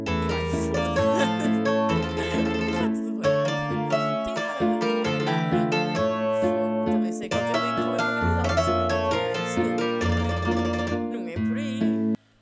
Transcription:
Already playing: nylon-string guitar A3 C#4 E4
0.06 nylon-string guitar E2, bouzouki E3 A4
0.29 bouzouki G3 A#4
0.52 nylon-string guitar A3 C#4 E4
0.74 bouzouki A#3 D5
0.96 nylon-string guitar A2, bouzouki A3 C#5
1.19 bouzouki F3 A4
1.44 nylon-string guitar A3 C#4 E4
1.65 bouzouki A3 C#5
1.89 nylon-string guitar E2, bouzouki E3 A4
1.96 bouzouki F3 A4
2.02 bouzouki F3 A4
2.09 bouzouki F3 A4
2.17 bouzouki F3 A4
2.23 bouzouki F3 A4
2.30 bouzouki F3 A4, nylon-string guitar A3 C#4 E4
2.38 bouzouki F3 A4
2.45 bouzouki F3 A4
2.50 bouzouki F3 A4
2.58 bouzouki F3 A4
2.67 bouzouki F3 A4
2.73 bouzouki F3 A4
2.80 nylon-string guitar A3 C#4 E4
3.24 nylon-string guitar D3, bouzouki A3 C#5
3.45 bouzouki A#3 D5
3.70 nylon-string guitar A3 F4
3.90 bouzouki C#4 E5
4.36 bouzouki A#3 D5
4.60 nylon-string guitar A3 D4 F4
4.81 bouzouki G3 A#4
5.04 nylon-string guitar D3, bouzouki F3 A4
5.20 bouzouki F3 A4
5.27 bouzouki E3 G4
5.51 nylon-string guitar A3 D4 F4
5.72 bouzouki F3 A4
5.95 nylon-string guitar A2, bouzouki A3 C#5
6.42 nylon-string guitar A3 D4 F4
6.86 nylon-string guitar A3 D4 F4
7.31 nylon-string guitar A#2, bouzouki A#3 D5
7.54 bouzouki C#4 E5
7.77 nylon-string guitar A#3 D4 F4
7.98 bouzouki D4 F5
8.21 nylon-string guitar F2
8.44 bouzouki C#4 E5
8.49 bouzouki D4 F5
8.57 bouzouki C#4 E5
8.66 nylon-string guitar A#3 D4 F4
8.89 bouzouki A3 C#5
9.11 nylon-string guitar A#2, bouzouki F3 A#4
9.34 bouzouki F3 A4
9.56 nylon-string guitar A#3 D4 F4
9.78 bouzouki G3 A#4
10.01 nylon-string guitar F2, bouzouki A#3 D5
10.06 bouzouki A#3 D5
10.12 bouzouki D5
10.17 bouzouki A#3 D5
10.24 bouzouki A#3
10.29 bouzouki A#3 D5
10.37 bouzouki A#3 D5
10.42 bouzouki A#3 D5
10.46 nylon-string guitar A#3 D4 F4
10.51 bouzouki A#3 D5
10.57 bouzouki A#3 D5
10.65 bouzouki A#3 D5
10.73 bouzouki A#3 D5
10.79 bouzouki A#3 D5
10.87 bouzouki A#3 D5, nylon-string guitar A#3
10.91 nylon-string guitar D4 F4
11.36 nylon-string guitar A2
11.81 nylon-string guitar A3 C#4 E4

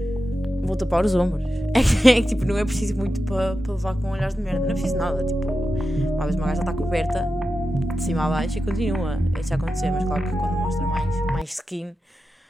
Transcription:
Already playing: detuned saw bass F#1, ambient pad F#3 A#4 F5
0.00 acid bass F#4, soft synth lead A#4
0.16 finger snap
0.32 acid bass F#2, soft synth lead C#5
0.64 acid bass C#3, finger snap
0.97 acid bass F#3, soft synth lead C#5, finger snap
1.02 finger snap
1.07 finger snap
1.13 acid bass F#3, finger snap
1.18 finger snap
1.24 finger snap
1.29 acid bass F#3, soft synth lead D#5
1.45 acid bass C#4, finger snap
1.61 detuned saw bass G#1, ambient pad A#3 C4 G#4
1.77 finger snap
2.10 acid bass F#2
2.26 finger snap
2.42 acid bass C3
2.58 finger snap
2.74 acid bass F#3
2.90 acid bass F#3
3.06 acid bass F#3, finger snap
3.22 acid bass C4
3.39 finger snap
3.55 acid bass F#4
3.87 acid bass F#2, finger snap
4.19 detuned saw bass D#1, acid bass C#3, ambient pad D#3 C#4 F#4, finger snap
4.51 acid bass F#3, soft synth lead C#5
4.68 acid bass F#3
4.84 acid bass F#3, finger snap
5.00 acid bass C#4, finger snap
5.16 soft synth lead C#5
5.32 acid bass F#4
5.48 soft synth lead D#5, finger snap
5.64 acid bass F#2
5.81 finger snap
5.97 acid bass C#3
6.29 acid bass F#3
6.45 acid bass F#3, soft synth lead F5
6.61 acid bass F#3, finger snap
6.77 detuned saw bass F1, ambient pad F3 B3 D#4, acid bass C#4
7.09 acid bass F4, finger snap
7.42 acid bass F2, finger snap
7.74 acid bass C#3
7.90 finger snap
8.06 acid bass F3
8.22 acid bass F3
8.38 acid bass A#3, finger snap
8.55 acid bass C#4
8.71 finger snap
8.87 acid bass C#4
8.95 finger snap
9.19 acid bass F2
9.35 detuned saw bass F#1, ambient pad F3 F#3 A#4, finger snap
9.52 acid bass C#3
9.67 soft synth lead F#5, finger snap
9.84 acid bass F#3
10.00 acid bass F#3
10.16 acid bass F#3, finger snap
10.18 finger snap
10.21 finger snap
10.23 finger snap
10.25 finger snap
10.28 finger snap
10.30 acid bass C#4, soft synth lead G#5, finger snap
10.64 acid bass F#4, soft synth lead A#5
10.81 acid bass C#4
10.97 acid bass F#2, finger snap
11.29 acid bass C#3, finger snap

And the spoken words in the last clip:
vou tapar os ombros. É que, é que tipo, não é preciso muito para pa levar com olhares de merda, não é preciso nada. Tipo, uma vez uma gaja está coberta de cima a baixo e continua isso a acontecer, mas claro que quando mostra mais, mais skin,